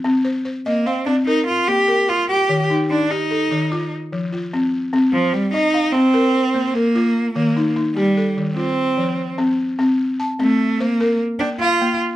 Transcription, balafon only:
\new Staff \with { instrumentName = "Balafon" } { \time 12/8 \key bes \major \tempo 4. = 99 << { r8 c''8 c''4 f''4 bes'4. bes'4. | r8 ees'8 ees'4 a'4 f'4. f'4. | r4 c''4 f''4 bes'4. bes'4. | r8 ees'8 ees'4 a'4 f'4. r4. |
r4 a''4. r8 bes'4. f''4. | } \\ { c'4 r8 ees''4 c'8 r4 bes4 f'4 | ees4 r8 g'4 ees8 r4 f4 c'4 | c'4 r8 ees''4 c'8 r4 bes4 f'4 | ees4 r8 g'4 ees8 r4 f4 c'4 |
c'4 r8 c'4 c''8 r4 bes4 bes4 | } >> }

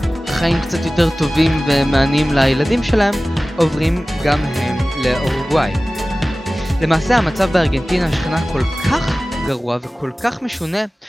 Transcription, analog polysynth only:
\new Staff \with { instrumentName = "Analog polysynth" } { \time 4/4 \key e \mixolydian \tempo 4 = 126 <gis b e' b'>8 <gis b e' b'>4 <gis b e' b'>16 r8. <gis b e' b'>8 r16 <gis b e' b'>16 <gis b e' b'>8~ | <gis b e' b'>8 <gis b e' b'>4 <gis b e' b'>16 r8. <gis b e' b'>16 <gis b e' b'>8. <gis b e' b'>8 | r8 <a fis' gis' cis''>4 <a fis' gis' cis''>16 r8. <a fis' gis' cis''>8 r16 <a fis' gis' cis''>16 <gis a fis' cis''>8~ | <gis a fis' cis''>8 <gis a fis' cis''>4 <a fis' gis' cis''>16 r8. <a fis' gis' cis''>8 r16 <a fis' gis' cis''>16 <gis b e' b'>8~ |
<gis b e' b'>8 <gis b e' b'>4 <gis b e' b'>16 r8. <gis b e' b'>8 r16 <gis b e' b'>16 <gis b e' b'>8 | }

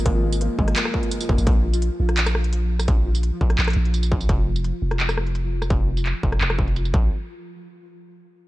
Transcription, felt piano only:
\new Staff \with { instrumentName = "Felt piano" } { \time 4/4 \key ges \lydian \tempo 4 = 170 bes8 bes8 bes8 aes8 bes8 bes'8 bes'8 bes8 | r1 | r1 | r1 |
r1 | r1 | }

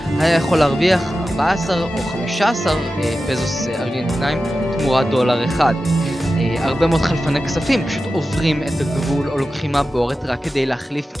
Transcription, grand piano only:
\new Staff \with { instrumentName = "Grand piano" } { \time 3/4 \key d \minor \tempo 4 = 146 d,8 a8 a,8 a8 a,8 a8 | f,8 a8 f8 a8 f8 a8 | g,8 bes8 d8 bes8 d8 bes8 | bes,8 bes8 g8 bes8 g8 bes8 |
a,8 cis'8 e8 cis'8 e8 cis'8 | cis,8 a8 cis8 a8 cis8 a8 | bes,,8 <d' f'>8 g,8 <d' e'>8 a,8 <cis' e'>8 | d,8 a8 a,8 a8 a,8 a8 | }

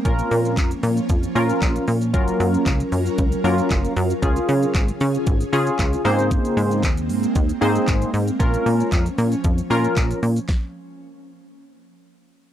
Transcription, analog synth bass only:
\new Staff \with { instrumentName = "Analog synth bass" } { \clef bass \time 4/4 \key bes \minor \tempo 4 = 115 bes,,8 bes,8 f,8 bes,8 f,8 bes,8 bes,,8 bes,8 | ges,,8 ges,8 des,8 ges,8 des,8 ges,8 ges,,8 ges,8 | des,8 des8 aes,,8 des8 aes,,8 des8 des,8 aes,8~ | aes,8 aes,8 ees,8 aes,8 ees,8 aes,8 aes,,8 aes,8 |
bes,,8 bes,8 f,8 bes,8 f,8 bes,8 bes,,8 bes,8 | r1 | }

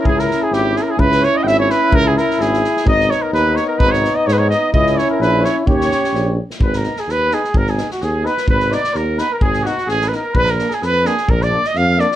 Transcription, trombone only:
\new Staff \with { instrumentName = "Trombone" } { \time 2/4 \tempo 4 = 128 e'2 | e'2~ | e'4. r8 | dis'2~ |
dis'2 | e'2 | g'4. r8 | r8 ees'8 r8 ees'8 |
r8 ees'8 r8 ees'8 | r8 ees'8 r8 ees'8 | r8 ees'8 r8 ees'8 | r8 d'8 r8 d'8 |
r8 d'8 r8 d'8 | }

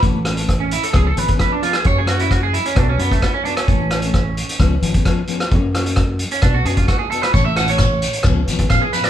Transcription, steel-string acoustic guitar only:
\new Staff \with { instrumentName = "Steel-string acoustic guitar" } { \time 4/4 \key a \major \tempo 4 = 132 <e a cis' a'>16 r16 <a cis' a'>16 <a cis' a'>16 r4 <eis b cis' gis'>16 r16 <eis b cis' gis'>16 <b cis' gis'>16 <eis b cis' gis'>16 r16 <eis b cis' gis'>16 r16 | <ais cis' fis'>16 r16 <ais cis' fis'>16 <cis' fis'>16 r4 <b d' fis'>16 r16 <b d' fis'>16 <d' fis'>16 <b d' fis'>16 r16 <b d' fis'>16 r16 | <e a cis' a'>16 r16 <e a cis' a'>16 <a cis' a'>16 r4 <eis b cis' gis'>16 r16 <eis b cis' gis'>16 <b cis' gis'>16 <eis b cis' gis'>16 r16 <eis b cis' gis'>16 r16 | <ais cis' fis'>16 r16 <ais cis' fis'>16 <cis' fis'>16 r4 <b d' fis'>16 r16 <b d' fis'>16 <d' fis'>16 <b d' fis'>16 r16 <b d' fis'>16 r16 |
<a cis' a'>16 r16 <e a cis' a'>16 <a cis' a'>16 r4 <eis b cis' gis'>16 r16 <eis b cis' gis'>16 <b cis' gis'>16 <eis b cis' gis'>16 r16 <eis b cis' gis'>16 r16 | }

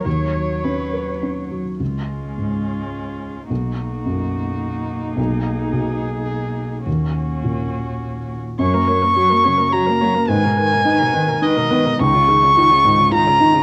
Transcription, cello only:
\new Staff \with { instrumentName = "Cello" } { \clef bass \time 3/4 \key des \mixolydian \tempo 4 = 106 fis2~ fis8. r16 | aes2. | ais2.~ | ais2. |
bes2~ bes8. r16 | ges16 bes16 ges16 bes16 ges16 bes16 ges16 bes16 ges16 bes16 ges16 bes16 | ees16 ces16 ees16 ces16 ees16 ces16 ees16 ces16 ees16 ces16 ees16 ces16 | ees16 des16 ees16 des16 ees16 des16 ees16 des16 ees16 des16 ees16 des16 | }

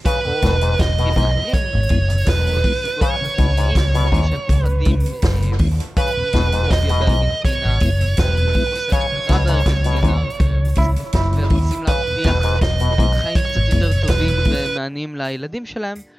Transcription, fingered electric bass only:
\new Staff \with { instrumentName = "Fingered electric bass" } { \clef bass \time 4/4 \key e \major \tempo 4 = 81 r8 e,,8 e,,8 b,,16 r8 gis,,16 fis,,8 e,,8 r8 | r8 cis,8 cis,8 dis,16 r16 cis,8 cis,16 r16 fis,,8 dis,16 r16 | r8 e,,8 e,,8 b,,16 r8 gis,,16 fis,,8 e,,8 r8 | r8 cis,8 cis,8 dis,16 r16 cis,8 cis,16 r16 fis,,8 dis,16 r16 |
r8 e,,8 e,,8 b,,16 r8 gis,,16 fis,,8 e,,8 r8 | }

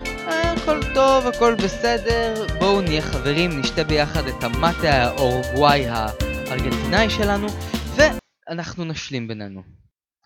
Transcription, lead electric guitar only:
\new Staff \with { instrumentName = "Lead electric guitar" } { \time 4/4 \key d \phrygian \tempo 4 = 117 a'8 a'4 c''8 d''4 d''4 | ees''4 c''8 bes'2 r8 | g'8 bes'4 c''8 d''2 | c''8 a'8 g'8 f'4 r4. | }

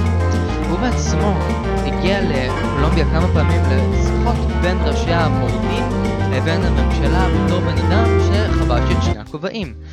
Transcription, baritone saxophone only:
\new Staff \with { instrumentName = "Baritone saxophone" } { \clef bass \time 4/4 \key f \major \tempo 4 = 210 r8 d4 ees8 \tuplet 3/2 { f4 d8~ } d16 r8. | r1 | r8 f16 e16 f8. d16 c4~ c16 r8. | r1 |
r1 | r1 | r4 e8 d8 c4 bes,4 | r1 | }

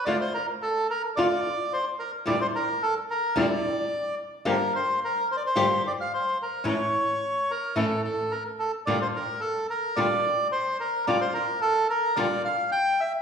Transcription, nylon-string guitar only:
\new Staff \with { instrumentName = "Nylon-string guitar" } { \clef bass \time 4/4 \key d \minor \tempo 4 = 109 <d a d' f'>8 r4. <d a d' f'>8 r4. | <e, bes, d g d' e'>8 r4. <e, bes, d g d' e'>8 r4. | <g, d f bes d' g'>8 r4. <g, d f bes d' g'>8 r4. | <a, e a cis' e'>8 r4. <a, e a cis' e'>8 r4. |
<bes, d g d' f'>8 r4. <bes, d g d' f'>8 r4. | <bes, d g d' f'>8 r4. <bes, d g d' f'>8 r4. | }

